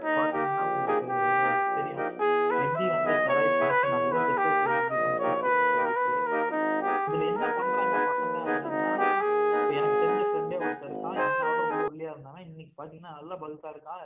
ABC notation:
X:1
M:2/4
L:1/16
Q:"Swing" 1/4=111
K:G#m
V:1 name="Trumpet"
D2 =G4 ^G2 | =G6 z2 | G2 B2 e2 d2 | c3 B c2 B2 |
=G2 A2 d2 c2 | B3 A B2 A2 | D2 =G2 ^G2 A2 | B6 z3/2 E/2 |
D2 =G2 ^G4 | G6 z2 | [K:Ab] z2 c2 B2 A2 |]
V:2 name="Accordion"
z2 [A,D=G]2 z2 [A,DG]2 | z2 [A,D=G]2 z2 [A,DG]2 | z2 [B,EG]2 z2 [B,EG]2 | z2 [B,EG]2 z2 [B,EG]2 |
z2 [A,D=G]2 z2 [A,DG]2 | z2 [A,D=G]2 z2 [A,DG]2 | z2 [B,DG]2 z2 [B,DG]2 | z2 [B,DG]2 z2 [B,DG]2 |
z2 [B,DG]2 z2 [B,DG]2 | z2 [B,DG]2 z2 [B,DG]2 | [K:Ab] z2 [CEA]2 z2 [CEA]2 |]
V:3 name="Tuba" clef=bass
D,,4 A,,,4 | D,,4 A,,,4 | E,,4 B,,,4 | E,,4 E,,4 |
D,,4 A,,,4 | D,,4 D,,4 | G,,,4 D,,4 | G,,,4 D,,4 |
G,,,4 D,,4 | G,,,4 D,,4 | [K:Ab] A,,,4 E,,4 |]